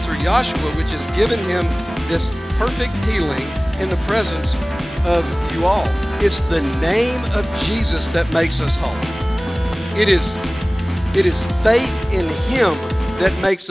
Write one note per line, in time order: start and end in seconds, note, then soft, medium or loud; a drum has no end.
0.00 0.54 F2 medium
0.00 0.44 F3 medium
0.00 0.45 A3 medium
0.00 0.45 C4 medium
0.00 0.46 E4 loud
0.00 0.12 F4 loud
0.00 closed hi-hat medium
0.00 ride medium
0.00 shaker medium
0.12 snare soft
0.20 0.57 F4 loud
0.20 kick loud
0.20 closed hi-hat medium
0.20 ride medium
0.30 snare soft
0.38 closed hi-hat medium
0.38 ride medium
0.38 high conga loud
0.38 shaker medium
0.46 1.06 F3 loud
0.46 1.06 A3 medium
0.46 1.07 C4 medium
0.46 1.07 E4 loud
0.55 0.72 D2 medium
0.55 0.92 G4 loud
0.55 snare loud
0.55 closed hi-hat medium
0.55 ride loud
0.73 1.95 F2 medium
0.73 kick loud
0.73 closed hi-hat medium
0.73 ride medium
0.73 shaker medium
0.82 high conga medium
0.90 1.43 F4 loud
0.90 closed hi-hat medium
0.90 ride medium
0.99 snare soft
1.08 1.41 F3 medium
1.08 1.42 A3 medium
1.08 1.42 C4 medium
1.08 1.42 E5 medium
1.08 kick medium
1.08 closed hi-hat medium
1.08 ride medium
1.08 shaker medium
1.18 snare soft
1.26 snare loud
1.26 closed hi-hat medium
1.26 ride medium
1.35 ride soft
1.35 high conga medium
1.42 1.85 F3 medium
1.42 1.86 A3 medium
1.42 1.86 C4 medium
1.42 1.87 E4 loud
1.42 1.63 G4 loud
1.42 closed hi-hat medium
1.42 ride medium
1.42 shaker medium
1.52 ride soft
1.61 1.96 F4 loud
1.61 kick loud
1.61 closed hi-hat medium
1.61 ride medium
1.70 snare soft
1.70 closed hi-hat soft
1.79 closed hi-hat medium
1.79 ride medium
1.79 high conga medium
1.79 shaker medium
1.87 2.47 F3 medium
1.87 2.47 A3 medium
1.87 2.48 C4 medium
1.87 2.48 E4 loud
1.87 snare soft
1.97 2.13 D2 medium
1.97 2.33 A4 loud
1.97 snare loud
1.97 closed hi-hat medium
1.97 ride medium
2.05 snare soft
2.14 2.49 F2 medium
2.14 kick loud
2.14 snare loud
2.14 closed hi-hat medium
2.14 ride medium
2.14 shaker medium
2.23 high conga medium
2.32 2.69 G4 loud
2.32 closed hi-hat medium
2.32 ride medium
2.50 2.84 A1 loud
2.50 kick medium
2.50 closed hi-hat medium
2.50 ride medium
2.50 shaker medium
2.59 snare soft
2.59 shaker soft
2.67 2.94 F4 loud
2.67 snare loud
2.67 closed hi-hat medium
2.67 ride medium
2.77 kick medium
2.77 ride soft
2.77 high conga loud
2.84 3.01 G2 medium
2.84 2.90 F3 medium
2.84 2.90 A3 medium
2.84 2.90 C4 medium
2.84 2.90 E4 medium
2.84 closed hi-hat medium
2.84 ride medium
2.84 shaker medium
2.94 3.27 G3 medium
2.94 3.27 B3 medium
2.94 3.27 D4 medium
2.94 3.28 E4 medium
2.94 snare soft
2.94 shaker soft
3.03 3.54 D2 loud
3.03 3.35 G4 loud
3.03 kick loud
3.03 closed hi-hat medium
3.03 ride medium
3.12 snare soft
3.20 closed hi-hat medium
3.20 ride medium
3.20 high conga medium
3.20 shaker medium
3.28 3.88 G3 loud
3.28 3.89 B3 medium
3.28 3.89 D4 medium
3.28 3.90 E4 loud
3.38 3.71 E4 loud
3.38 snare loud
3.38 closed hi-hat medium
3.38 ride medium
3.56 4.78 D2 medium
3.56 kick loud
3.56 closed hi-hat medium
3.56 ride medium
3.56 shaker medium
3.65 high conga medium
3.73 3.90 D4 medium
3.73 closed hi-hat medium
3.73 ride medium
3.82 snare medium
3.90 4.24 G3 medium
3.90 4.24 B3 medium
3.90 4.24 D4 medium
3.90 4.25 E4 medium
3.90 kick medium
3.90 closed hi-hat medium
3.90 ride medium
3.90 shaker medium
4.00 snare soft
4.08 snare loud
4.08 closed hi-hat medium
4.08 ride medium
4.17 ride soft
4.17 high conga medium
4.25 4.68 G3 medium
4.25 4.59 C4 loud
4.25 4.69 D4 medium
4.25 4.69 E4 loud
4.25 4.68 B4 medium
4.25 closed hi-hat medium
4.25 ride medium
4.25 shaker medium
4.36 ride soft
4.44 kick loud
4.44 closed hi-hat medium
4.44 ride medium
4.53 snare soft
4.61 4.98 D4 loud
4.61 closed hi-hat medium
4.61 ride medium
4.61 high conga loud
4.61 shaker medium
4.69 5.29 G3 loud
4.69 5.30 B3 medium
4.69 5.30 D4 medium
4.69 5.31 E4 loud
4.69 snare soft
4.79 4.95 D2 medium
4.79 snare loud
4.79 closed hi-hat medium
4.79 ride medium
4.89 snare soft
4.96 6.19 D2 medium
4.96 5.16 F4 loud
4.96 kick loud
4.96 closed hi-hat medium
4.96 ride medium
4.96 shaker medium
5.06 high conga medium
5.14 5.33 G4 loud
5.14 closed hi-hat medium
5.14 ride medium
5.24 snare medium
5.31 5.65 G3 medium
5.31 5.65 B3 medium
5.31 5.65 D4 medium
5.31 5.66 E4 medium
5.31 5.67 A4 loud
5.31 kick medium
5.31 closed hi-hat medium
5.31 ride medium
5.31 shaker medium
5.41 snare soft
5.50 snare loud
5.50 closed hi-hat medium
5.50 ride medium
5.59 kick medium
5.59 ride soft
5.59 high conga medium
5.66 6.09 G3 medium
5.66 6.09 B3 medium
5.66 6.10 D4 medium
5.66 6.10 E4 loud
5.66 closed hi-hat medium
5.66 ride medium
5.66 shaker medium
5.76 snare soft
5.85 6.22 G4 loud
5.85 kick loud
5.85 closed hi-hat loud
5.85 ride medium
5.94 snare soft
6.03 closed hi-hat medium
6.03 ride medium
6.03 high conga medium
6.03 shaker medium
6.11 6.71 G3 medium
6.11 6.71 B3 medium
6.11 6.71 D4 medium
6.11 6.72 E4 loud
6.20 6.36 D2 medium
6.20 6.55 A4 loud
6.20 snare loud
6.20 closed hi-hat medium
6.20 ride medium
6.38 7.60 D2 medium
6.38 kick loud
6.38 closed hi-hat medium
6.38 ride medium
6.38 shaker medium
6.47 high conga medium
6.56 7.22 G4 loud
6.56 closed hi-hat medium
6.56 ride medium
6.65 snare medium
6.73 7.06 G3 medium
6.73 7.06 B3 medium
6.73 7.07 D4 medium
6.73 7.07 E4 medium
6.73 kick medium
6.73 closed hi-hat medium
6.73 ride medium
6.73 shaker medium
6.82 snare soft
6.90 snare loud
6.90 closed hi-hat loud
6.90 ride medium
7.00 ride soft
7.00 high conga medium
7.07 7.50 G3 medium
7.07 7.51 B3 medium
7.07 7.51 D4 medium
7.07 7.51 E4 loud
7.07 closed hi-hat medium
7.07 ride medium
7.07 shaker medium
7.18 ride soft
7.26 8.19 D4 medium
7.26 kick loud
7.26 closed hi-hat loud
7.26 ride medium
7.35 snare soft
7.35 closed hi-hat soft
7.43 closed hi-hat medium
7.43 ride medium
7.43 high conga medium
7.43 shaker medium
7.52 8.12 G3 loud
7.52 8.12 B3 medium
7.52 8.13 D4 medium
7.52 8.13 E4 loud
7.52 snare soft
7.61 7.77 D2 medium
7.61 snare loud
7.61 closed hi-hat loud
7.61 ride medium
7.71 snare medium
7.71 closed hi-hat soft
7.71 shaker soft
7.79 8.16 D2 medium
7.79 kick loud
7.79 closed hi-hat medium
7.79 ride medium
7.79 shaker medium
7.88 high conga medium
7.97 closed hi-hat loud
7.97 ride medium
8.06 snare soft
8.14 8.50 A1 medium
8.14 kick medium
8.14 closed hi-hat medium
8.14 ride medium
8.14 shaker medium
8.24 snare soft
8.32 snare loud
8.32 closed hi-hat loud
8.32 ride medium
8.41 kick medium
8.41 ride soft
8.41 high conga medium
8.49 8.66 C2 loud
8.49 8.54 G3 medium
8.49 8.54 B3 medium
8.49 8.55 D4 medium
8.49 8.55 E4 medium
8.49 closed hi-hat medium
8.49 ride medium
8.49 shaker medium
8.58 8.92 F3 medium
8.58 8.92 A3 medium
8.58 8.92 C4 medium
8.58 8.92 E4 medium
8.58 snare soft
8.58 closed hi-hat soft
8.58 shaker soft
8.67 9.19 D2 medium
8.67 9.04 F4 loud
8.67 kick loud
8.67 closed hi-hat loud
8.67 crash medium
8.67 ride medium
8.76 snare soft
8.85 closed hi-hat medium
8.85 ride medium
8.85 high conga medium
8.85 shaker medium
8.93 9.53 F3 loud
8.93 9.53 A3 medium
8.93 9.54 C4 medium
8.93 9.54 E4 loud
9.02 9.39 A4 loud
9.02 snare loud
9.02 closed hi-hat medium
9.02 ride medium
9.20 10.43 F2 medium
9.20 kick loud
9.20 closed hi-hat medium
9.20 ride medium
9.20 shaker medium
9.30 high conga medium
9.38 9.90 B4 loud
9.38 closed hi-hat medium
9.38 ride medium
9.47 snare medium
9.55 9.89 F3 medium
9.55 9.89 A3 medium
9.55 9.89 C4 medium
9.55 9.89 E4 medium
9.55 kick medium
9.55 closed hi-hat medium
9.55 ride medium
9.55 shaker medium
9.65 snare soft
9.73 snare loud
9.73 closed hi-hat loud
9.73 ride medium
9.82 ride soft
9.82 high conga medium
9.90 10.33 F3 medium
9.90 10.33 A3 medium
9.90 10.33 C4 medium
9.90 10.34 E4 loud
9.90 10.93 A4 loud
9.90 closed hi-hat medium
9.90 ride medium
9.90 shaker medium
10.01 ride soft
10.09 kick loud
10.09 closed hi-hat medium
10.09 ride medium
10.18 snare soft
10.26 closed hi-hat medium
10.26 ride medium
10.26 high conga loud
10.26 shaker medium
10.34 10.94 F3 loud
10.34 10.95 A3 medium
10.34 10.95 C4 medium
10.34 10.95 E4 loud
10.34 snare soft
10.44 10.60 D2 medium
10.44 snare loud
10.44 closed hi-hat medium
10.44 ride medium
10.53 snare medium
10.61 11.84 F2 medium
10.61 kick loud
10.61 closed hi-hat medium
10.61 ride medium
10.61 shaker medium
10.71 high conga medium
10.79 closed hi-hat medium
10.79 ride medium
10.88 snare soft
10.96 11.30 F3 medium
10.96 11.30 A3 medium
10.96 11.30 C4 medium
10.96 11.30 E4 medium
10.96 kick medium
10.96 closed hi-hat medium
10.96 ride medium
10.96 shaker medium
11.06 snare soft
11.14 snare loud
11.14 closed hi-hat loud
11.14 ride medium
11.22 kick medium
11.22 ride soft
11.22 high conga loud
11.31 11.74 F3 medium
11.31 11.74 A3 medium
11.31 11.75 C4 medium
11.31 11.75 E4 loud
11.31 closed hi-hat medium
11.31 ride medium
11.31 shaker medium
11.41 snare soft
11.49 11.83 F4 medium
11.49 kick loud
11.49 closed hi-hat medium
11.49 ride medium
11.59 snare soft
11.67 closed hi-hat medium
11.67 ride medium
11.67 high conga loud
11.67 shaker medium
11.75 12.35 F3 medium
11.75 12.36 A3 medium
11.75 12.36 C4 medium
11.75 12.37 E4 loud
11.85 12.01 D2 medium
11.85 12.22 A4 loud
11.85 snare loud
11.85 closed hi-hat medium
11.85 ride loud
12.02 13.25 F2 medium
12.02 kick loud
12.02 closed hi-hat medium
12.02 ride medium
12.02 shaker medium
12.12 high conga medium
12.20 12.75 B4 loud
12.20 closed hi-hat medium
12.20 ride medium
12.29 snare medium
12.37 12.71 F3 medium
12.37 12.71 A3 medium
12.37 12.71 C4 medium
12.37 12.72 E4 medium
12.37 kick medium
12.37 closed hi-hat medium
12.37 ride medium
12.37 shaker medium
12.47 snare soft
12.56 snare loud
12.56 closed hi-hat medium
12.56 ride medium
12.64 ride soft
12.64 high conga medium
12.72 13.15 F3 medium
12.72 13.15 A3 medium
12.72 13.16 C4 medium
12.72 13.16 E4 loud
12.72 13.46 A4 loud
12.72 closed hi-hat medium
12.72 ride medium
12.72 shaker medium
12.83 ride soft
12.90 kick loud
12.90 closed hi-hat medium
12.90 ride medium
13.00 snare soft
13.00 closed hi-hat soft
13.08 closed hi-hat medium
13.08 ride medium
13.08 high conga loud
13.08 shaker medium
13.16 13.46 F3 loud
13.16 13.46 A3 medium
13.16 13.46 C4 medium
13.16 13.46 E4 loud
13.16 snare soft
13.26 13.42 D2 medium
13.26 snare loud
13.26 closed hi-hat medium
13.26 ride medium
13.36 snare soft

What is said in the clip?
through Yahshua which has given him this perfect healing in the presence of you all. It's the name of Jesus that makes us whole. It is it is faith in Him that makes